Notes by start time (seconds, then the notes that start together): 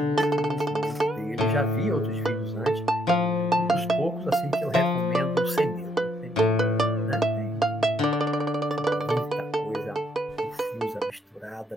Already playing: D3 D5
0.18 A4
0.23 A4
0.32 A4
0.38 A4
0.44 A4
0.50 A4
0.60 A4
0.67 A4
0.75 A4
0.83 A4
1.00 B4
1.38 A2 A4
2.25 B4
2.66 A4
2.88 A5
3.07 F3 F5
3.52 A5
3.70 F5
3.90 E5
4.32 F5
4.53 E5
4.74 F3 F5
5.15 D5
5.37 B4
5.58 A4
5.84 F4
5.97 B4
6.36 A2 A4
6.59 B4
6.80 D5
7.01 B4
7.13 F5
7.22 E5
7.62 F5
7.83 E5
7.99 D3
8.04 D5
8.13 D5
8.21 D5
8.27 D5
8.33 D5
8.40 D5
8.47 D5
8.54 D5
8.62 D5
8.71 D5
8.78 D5
8.84 B4 D5
8.92 D5
9.00 D5
9.09 A4 D5
9.17 D5
9.31 B4
9.54 A4
9.75 B4
9.96 A4
10.16 B4
10.38 A4
10.59 B4
10.81 A4
11.02 B4